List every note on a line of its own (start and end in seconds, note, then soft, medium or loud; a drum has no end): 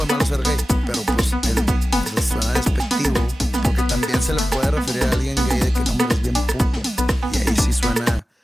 0.09 0.12 B3 loud
0.09 cross-stick medium
0.09 shaker soft
0.20 kick loud
0.20 cross-stick medium
0.20 snare loud
0.20 ride medium
0.20 cowbell medium
0.20 shaker medium
0.34 0.63 B1 loud
0.34 shaker soft
0.45 0.49 B3 loud
0.45 open hi-hat medium
0.45 ride medium
0.59 cross-stick soft
0.59 shaker soft
0.69 0.78 B1 loud
0.69 0.76 B3 loud
0.69 kick loud
0.69 ride medium
0.69 shaker medium
0.83 high tom medium
0.94 open hi-hat medium
0.94 mid tom medium
0.94 ride medium
1.07 1.37 B1 medium
1.07 1.15 B3 medium
1.07 cross-stick medium
1.07 snare soft
1.07 high tom medium
1.07 cowbell medium
1.07 shaker soft
1.19 kick loud
1.19 cross-stick medium
1.19 snare loud
1.19 ride medium
1.19 shaker medium
1.32 1.35 B3 loud
1.43 1.94 B1 loud
1.43 snare soft
1.43 open hi-hat medium
1.43 mid tom medium
1.43 ride medium
1.57 cross-stick medium
1.57 high tom medium
1.57 ride soft
1.57 shaker soft
1.68 1.71 B3 loud
1.68 kick loud
1.68 ride loud
1.68 shaker medium
1.81 shaker soft
1.92 2.01 F#1 loud
1.92 1.99 B3 loud
1.92 open hi-hat medium
1.92 high tom medium
1.92 ride medium
1.92 cowbell medium
2.06 cross-stick soft
2.06 snare soft
2.06 shaker soft
2.17 kick loud
2.17 cross-stick medium
2.17 snare loud
2.17 ride loud
2.17 shaker medium
2.31 2.60 B1 loud
2.31 2.38 B3 medium
2.31 shaker soft
2.42 open hi-hat medium
2.42 ride medium
2.55 2.58 B3 loud
2.55 cross-stick medium
2.55 shaker soft
2.66 2.75 B1 loud
2.66 kick loud
2.66 ride medium
2.66 shaker medium
2.80 snare medium
2.80 high tom medium
2.80 cowbell medium
2.80 shaker soft
2.91 2.94 B3 loud
2.91 open hi-hat medium
2.91 mid tom medium
2.91 ride medium
3.04 3.34 B1 medium
3.04 cross-stick medium
3.04 high tom medium
3.04 shaker soft
3.15 3.21 B3 loud
3.15 kick loud
3.15 cross-stick loud
3.15 snare loud
3.15 ride medium
3.15 shaker medium
3.29 shaker soft
3.40 3.91 B1 loud
3.40 kick medium
3.40 open hi-hat medium
3.40 mid tom medium
3.40 ride medium
3.54 3.61 B3 medium
3.54 cross-stick soft
3.54 snare soft
3.54 high tom medium
3.54 shaker soft
3.64 kick loud
3.64 ride loud
3.64 cowbell medium
3.64 swell medium
3.64 shaker medium
3.78 3.81 B3 loud
3.78 ride soft
3.78 shaker soft
3.89 3.98 F#1 loud
3.89 snare soft
3.89 open hi-hat medium
3.89 ride medium
4.03 cross-stick medium
4.03 shaker soft
4.13 4.17 B3 loud
4.13 kick loud
4.13 cross-stick medium
4.13 snare loud
4.13 ride medium
4.13 shaker medium
4.27 4.57 F#1 medium
4.27 shaker soft
4.38 4.44 A3 medium
4.38 open hi-hat loud
4.38 ride medium
4.52 cross-stick medium
4.52 snare loud
4.52 ride medium
4.52 cowbell medium
4.52 shaker soft
4.63 4.72 B1 loud
4.63 kick loud
4.63 ride medium
4.63 cowbell medium
4.63 shaker medium
4.77 4.80 B3 loud
4.77 high tom medium
4.88 open hi-hat medium
4.88 mid tom medium
4.88 ride medium
5.01 5.31 B1 medium
5.01 cross-stick medium
5.01 snare soft
5.01 high tom medium
5.01 shaker soft
5.11 5.16 D4 medium
5.11 kick loud
5.11 cross-stick loud
5.11 snare loud
5.11 ride medium
5.11 shaker medium
5.36 5.87 B1 medium
5.36 5.43 B3 loud
5.36 snare soft
5.36 open hi-hat medium
5.36 mid tom medium
5.36 ride medium
5.50 cross-stick soft
5.50 high tom medium
5.50 ride soft
5.50 cowbell medium
5.50 shaker soft
5.61 kick loud
5.61 ride medium
5.61 shaker medium
5.75 5.82 B3 medium
5.75 shaker soft
5.85 5.95 F#1 loud
5.85 open hi-hat medium
5.85 high tom medium
5.85 ride medium
6.00 6.03 B3 loud
6.00 cross-stick medium
6.00 shaker soft
6.10 kick loud
6.10 cross-stick medium
6.10 snare loud
6.10 ride medium
6.10 shaker medium
6.24 6.54 B1 loud
6.24 shaker soft
6.35 6.39 D4 medium
6.35 open hi-hat medium
6.35 ride medium
6.35 cowbell medium
6.49 cross-stick medium
6.49 shaker soft
6.60 6.69 B1 loud
6.60 6.66 B3 loud
6.60 kick loud
6.60 ride medium
6.60 shaker medium
6.73 snare medium
6.73 high tom medium
6.84 open hi-hat medium
6.84 mid tom medium
6.84 ride medium
6.98 7.27 B1 medium
6.98 7.05 B3 medium
6.98 cross-stick soft
6.98 shaker soft
7.09 kick loud
7.09 cross-stick loud
7.09 snare loud
7.09 ride medium
7.09 shaker medium
7.22 7.25 B3 loud
7.22 cowbell medium
7.33 7.84 B1 loud
7.33 open hi-hat medium
7.33 mid tom medium
7.33 ride medium
7.47 cross-stick medium
7.47 snare soft
7.47 high tom medium
7.47 shaker soft
7.57 7.62 D4 medium
7.57 kick loud
7.57 ride medium
7.57 shaker medium
7.72 ride soft
7.72 shaker soft
7.82 7.92 F#1 loud
7.82 7.89 B3 loud
7.82 snare soft
7.82 open hi-hat medium
7.82 ride medium
7.96 cross-stick medium
7.96 shaker soft
8.06 kick loud
8.06 cross-stick medium
8.06 snare loud
8.06 ride medium
8.06 cowbell medium
8.06 shaker medium